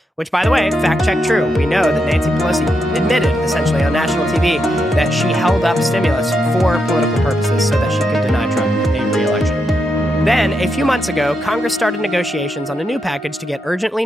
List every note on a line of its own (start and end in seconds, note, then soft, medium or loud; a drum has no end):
0.43 4.89 D#2 medium
0.43 4.88 F#3 medium
0.43 0.51 D#4 loud
0.43 0.70 D#4 medium
0.43 2.65 D#5 medium
0.43 7.12 F5 medium
0.43 kick loud
0.43 closed hi-hat soft
0.57 0.65 A#4 medium
0.57 closed hi-hat soft
0.71 0.98 F4 medium
0.71 0.76 D#5 medium
0.71 closed hi-hat medium
0.85 0.97 D#3 medium
0.85 closed hi-hat soft
0.99 1.26 F#4 loud
0.99 kick loud
0.99 closed hi-hat soft
1.13 1.21 D#4 loud
1.27 1.35 A#4 medium
1.27 closed hi-hat medium
1.41 1.46 D#5 medium
1.55 1.67 D#3 medium
1.55 1.72 A#4 medium
1.55 kick loud
1.83 1.91 D#4 loud
1.83 2.10 D#5 medium
1.83 closed hi-hat medium
1.97 2.05 A#4 medium
2.11 2.38 D#4 medium
2.11 2.16 D#5 medium
2.11 kick loud
2.11 closed hi-hat soft
2.25 2.37 D#3 medium
2.40 2.56 F4 medium
2.40 closed hi-hat medium
2.53 2.61 D#4 loud
2.53 closed hi-hat soft
2.67 2.94 F#4 medium
2.67 2.75 A#4 medium
2.67 4.90 C#5 medium
2.67 kick loud
2.67 closed hi-hat soft
2.81 2.86 D#5 medium
2.81 closed hi-hat soft
2.96 3.08 D#3 medium
2.96 closed hi-hat medium
3.10 closed hi-hat soft
3.24 3.32 D#4 loud
3.24 3.51 A#4 loud
3.24 kick loud
3.24 closed hi-hat soft
3.37 3.45 A#4 medium
3.51 3.56 D#5 medium
3.51 3.79 D#5 medium
3.51 closed hi-hat medium
3.66 3.77 D#3 medium
3.80 4.06 D#4 medium
3.80 kick loud
3.94 4.02 D#4 loud
4.08 4.35 F4 medium
4.08 4.16 A#4 medium
4.08 closed hi-hat medium
4.21 4.26 D#5 medium
4.36 4.48 D#3 medium
4.36 kick loud
4.36 closed hi-hat soft
4.63 4.72 D#4 loud
4.63 4.91 F#4 medium
4.63 closed hi-hat medium
4.78 4.86 A#4 medium
4.78 closed hi-hat soft
4.92 7.13 A#2 loud
4.92 7.14 A#3 medium
4.92 5.18 D#4 medium
4.92 7.14 D#5 medium
4.92 4.97 D#5 medium
4.92 kick loud
4.92 closed hi-hat soft
5.06 5.18 D#3 medium
5.06 closed hi-hat soft
5.20 5.47 F4 medium
5.20 closed hi-hat medium
5.34 5.42 D#4 loud
5.34 closed hi-hat soft
5.48 5.56 A#4 medium
5.48 5.75 A#4 loud
5.48 kick loud
5.48 closed hi-hat soft
5.62 5.67 D#5 medium
5.76 5.88 D#3 medium
5.76 closed hi-hat medium
6.04 6.12 D#4 loud
6.04 6.20 D#5 medium
6.04 kick loud
6.18 6.26 A#4 medium
6.32 6.37 D#5 medium
6.32 6.59 F5 medium
6.32 closed hi-hat medium
6.46 6.58 D#3 medium
6.60 6.87 D#4 medium
6.60 kick loud
6.60 closed hi-hat soft
6.74 6.82 D#4 loud
6.88 7.04 F4 medium
6.88 6.96 A#4 medium
6.88 closed hi-hat medium
7.02 7.07 D#5 medium
7.02 closed hi-hat soft
7.16 9.38 G#2 loud
7.16 7.28 D#3 medium
7.16 9.38 G#3 medium
7.16 9.38 D#4 medium
7.16 7.43 G#4 medium
7.16 9.39 C5 medium
7.16 kick loud
7.16 closed hi-hat soft
7.31 closed hi-hat soft
7.44 7.52 D#4 loud
7.44 closed hi-hat medium
7.58 7.66 A#4 medium
7.58 closed hi-hat soft
7.72 7.99 C5 loud
7.72 7.77 D#5 medium
7.72 kick loud
7.72 closed hi-hat soft
7.86 7.98 D#3 medium
8.01 8.27 D#5 medium
8.01 closed hi-hat medium
8.15 8.22 D#4 loud
8.29 8.55 C4 medium
8.29 8.37 A#4 medium
8.29 kick loud
8.43 8.47 D#5 medium
8.57 8.68 C4 medium
8.57 8.83 C4 medium
8.57 closed hi-hat medium
8.84 8.92 D#4 medium
8.84 kick loud
8.84 closed hi-hat soft
8.99 9.10 D#4 loud
9.13 9.40 G#4 loud
9.13 9.20 A#4 medium
9.13 closed hi-hat medium
9.26 9.38 D#5 medium
9.26 closed hi-hat soft
9.41 9.56 D#2 medium
9.41 9.56 D#4 loud
9.41 12.41 D#4 medium
9.41 9.56 D#4 loud
9.41 12.41 F#4 medium
9.41 12.41 F5 medium
9.41 kick loud
9.69 11.05 D#2 loud
9.69 9.84 D#4 loud
9.69 9.85 D#4 loud
9.69 kick loud